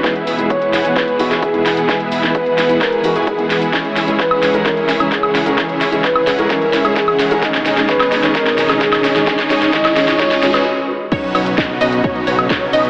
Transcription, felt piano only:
\new Staff \with { instrumentName = "Felt piano" } { \time 4/4 \key b \major \tempo 4 = 130 <e gis b gis'>16 r8 <e gis b gis'>16 r8. <e gis b b'>8. <e gis b fis'>16 r8 <e gis b gis'>8. | <e gis b gis'>16 r8 <e gis b gis'>16 r8. <e gis b b'>8. <e gis b fis'>16 r8 <e gis b gis'>8. | <e gis cis' gis'>16 r8 <e gis cis' gis'>16 r8. <e gis cis' ais'>16 <e gis cis' gis'>16 r8 <e gis cis' gis'>16 r8. <e gis cis' ais'>16 | <e gis cis' gis'>16 r8 <e gis cis' gis'>16 r8. <e gis cis' ais'>16 <e gis cis' gis'>16 r8 <e gis cis' gis'>16 r8. <e gis cis' ais'>16 |
<dis gis cis' gis'>16 r8 <dis gis cis' gis'>16 <dis gis cis' gis'>16 r8 <dis gis cis' gis'>16 <dis gis cis' gis'>16 r8 <dis gis cis' gis'>16 <dis gis cis' gis'>16 r8 <dis gis cis' gis'>16 | <dis gis cis' gis'>16 r16 <dis gis cis' gis'>16 r16 <dis gis cis' gis'>16 r16 <dis gis cis' gis'>16 r16 <dis gis cis' gis'>16 r16 <dis gis cis' gis'>16 r4 r16 | r1 | }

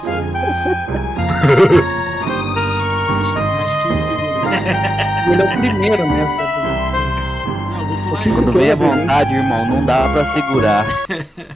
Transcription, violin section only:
\new Staff \with { instrumentName = "Violin section" } { \time 4/4 \key f \minor \tempo 4 = 109 aes''2 bes''2 | ees'''4 des'''4 c'''2 | bes''2 b''2 | c'''2 bes''4. r8 |
aes''2 des'''2 | }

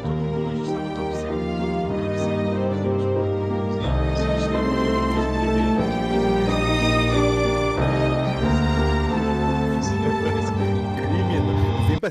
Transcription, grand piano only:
\new Staff \with { instrumentName = "Grand piano" } { \time 3/4 \key g \minor \tempo 4 = 92 ees,8 <bes g'>8 <ees' g'>8 <bes g'>8 <ees' g'>8 <bes g'>8 | g,8 <bes g'>8 <ees' g'>8 <bes g'>8 <ees' g'>8 <bes g'>8 | c,8 <a a'>8 <ees' a'>8 <a a'>8 <ees' a'>8 <a a'>8 | bes,,8 <bes g'>8 <d' g'>8 <bes g'>8 <d' g'>8 <bes g'>8 |
c,8 <a g'>8 d,8 <bes g'>8 d,8 <c' fis'>8 | g,8 <bes g'>8 <d' g'>8 <bes g'>8 <d' g'>8 <bes g'>8 | }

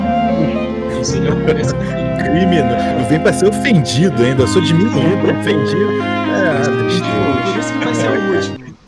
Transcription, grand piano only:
\new Staff \with { instrumentName = "Grand piano" } { \time 4/4 \key f \minor \tempo 4 = 112 \tuplet 3/2 { ees,8 a8 f'8 c''8 a'8 f'8 des,8 bes8 <f' f''>8 c,8 g8 <e' c''>8 } | \tuplet 3/2 { f,8 aes8 f'8 c''8 aes'8 f'8 c8 aes8 f'8 c''8 aes'8 f'8 } | \key aes \major aes,4 <aes ees' c''>4 <aes ees' c''>4 <aes ees' c''>4 | bes,4 <des' ees' ees''>4 <des' ees' ees''>4 <des' ees' ees''>4 | }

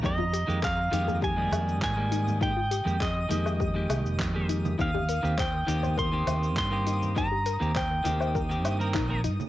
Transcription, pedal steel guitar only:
\new Staff \with { instrumentName = "Pedal steel guitar" } { \time 4/4 \key f \minor \tempo 4 = 101 ees''4 f''4 aes''4 aes''4 | g''4 ees''2~ ees''8 r8 | f''4 g''4 c'''4 c'''4 | bes''4 g''2~ g''8 r8 | }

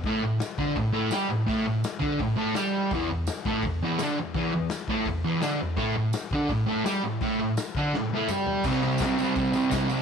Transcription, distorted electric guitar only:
\new Staff \with { instrumentName = "Distorted electric guitar" } { \clef bass \time 4/4 \key a \lydian \tempo 4 = 167 <a, a>8 a,8 r8 <d d'>8 a,8 <a, a>8 <g g'>8 a,8 | <a, a>8 a,8 r8 <d d'>8 a,8 <a, a>8 <g g'>4 | <e, e>8 e,8 r8 <a, a>8 e,8 <e, e>8 <d d'>8 e,8 | <e, e>8 e,8 r8 <a, a>8 e,8 <e, e>8 <d d'>8 e,8 |
<a, a>8 a,8 r8 <d d'>8 a,8 <a, a>8 <g g'>8 a,8 | <a, a>8 a,8 r8 <d d'>8 a,8 <a, a>8 <g g'>4 | <c g c'>8 <g c'>8 <c g c'>8 <c g c'>8 <c g c'>8 <c g c'>8 <c g c'>8 <g c'>8 | }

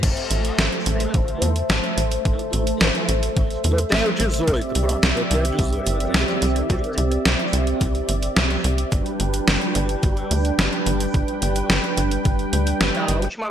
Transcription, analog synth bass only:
\new Staff \with { instrumentName = "Analog synth bass" } { \clef bass \time 4/4 \key a \minor \tempo 4 = 108 a,,8 a,,8 a,,8 a,,8 a,,8 e,8 a,,8 a,,8 | a,,8 a,,8 a,,8 a,,8 a,,8 e,8 a,,8 a,,8 | c,8 c,8 c,8 c,8 c,8 g,,8 c,8 c,8 | c,8 c,8 c,8 c,8 c,8 g,,8 c,8 c,8 |
g,,8 g,,8 g,,8 g,,8 g,,8 d,8 g,,8 g,,8 | g,,8 g,,8 g,,8 g,,8 g,,8 d,8 g,,8 g,,8 | }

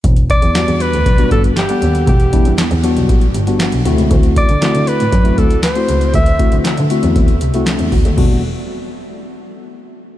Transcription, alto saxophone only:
\new Staff \with { instrumentName = "Alto saxophone" } { \time 4/4 \key e \minor \tempo 4 = 118 r8 d''4 b'4 a'8 g'4 | g'4 r2. | r8 d''4 b'4 a'8 c''4 | e''4 r2. |
r1 | }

